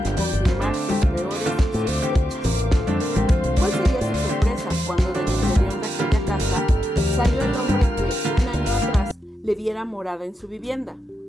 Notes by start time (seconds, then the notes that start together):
Already playing: D3 G3 A#3 G4 A#4 F5 G5 G6
0.05 G1, snare, closed hi-hat
0.17 D5, open hi-hat, low conga
0.33 G1, closed hi-hat
0.45 D3 G3 A#3 F4 C5, kick, snare, closed hi-hat
0.60 D3 A3 C4 D4, closed hi-hat
0.74 C5 F5 D6, open hi-hat
0.89 D3 A3 C4 G4, open hi-hat, high conga
1.02 D2 D3 A3 C4 F4, kick, closed hi-hat
1.17 closed hi-hat
1.31 open hi-hat
1.45 D3 A3 C4 F4, closed hi-hat
1.59 A4, kick, snare, closed hi-hat
1.74 A2, closed hi-hat
1.87 D2 C5, open hi-hat
2.02 D3 A3 C4 G4, closed hi-hat
2.15 D2, kick, closed hi-hat
2.31 closed hi-hat
2.44 A1 A#4, open hi-hat, low conga
2.59 closed hi-hat
2.71 D3 A3 C4 F4 A4, kick, snare, closed hi-hat
2.87 F2 D3 A3 C4 D4, closed hi-hat, high conga
3.00 A#4 C6, open hi-hat
3.15 A1 D3 A3 C4 G4, closed hi-hat, high conga
3.28 D3 A3 C4 F4 C5, kick, closed hi-hat, low conga
3.44 C2, closed hi-hat
3.56 D5, kick, open hi-hat, high conga
3.72 D3 A3 C4 F4, closed hi-hat
3.85 kick, snare, closed hi-hat
4.01 A2, closed hi-hat
4.14 D2, open hi-hat
4.29 D3 A3 C4 G4, closed hi-hat
4.42 kick, closed hi-hat, high conga
4.58 snare, closed hi-hat
4.70 open hi-hat, low conga
4.86 closed hi-hat
4.98 D3 A3 C4 F4, kick, snare, closed hi-hat
5.14 D3 A3 C4 D4, closed hi-hat
5.27 A1, open hi-hat
5.42 D3 A3 C4 G4, open hi-hat, high conga
5.55 G1 D3 G3 A#3 F4 A#4 G5 F6, kick, closed hi-hat
5.70 closed hi-hat
5.83 open hi-hat
5.99 D3 G3 A#3 F4, closed hi-hat
6.12 G4, kick, snare, closed hi-hat
6.27 D2, closed hi-hat
6.40 G1 A#4, open hi-hat
6.55 D3 G3 A#3 G4, closed hi-hat
6.68 G1 A4, kick, closed hi-hat
6.83 closed hi-hat
6.96 D2 G4, open hi-hat, low conga
7.13 closed hi-hat
7.24 D3 G3 A#3 F4 A#4, kick, snare, closed hi-hat
7.40 A#1 D3 G3 A#3 D4, closed hi-hat, high conga
7.53 C5, open hi-hat
7.68 G2 D3 G3 A#3 G4, closed hi-hat, high conga
7.81 D3 G3 A#3 F4 A#4, kick, closed hi-hat
7.97 F1, closed hi-hat
8.10 A#4, open hi-hat
8.24 D3 G3 A#3 F4, closed hi-hat
8.37 kick, snare, closed hi-hat
8.53 D2, closed hi-hat
8.66 G1 F5, open hi-hat
8.81 D3 G3 A#3 G4, closed hi-hat
8.94 kick, closed hi-hat, high conga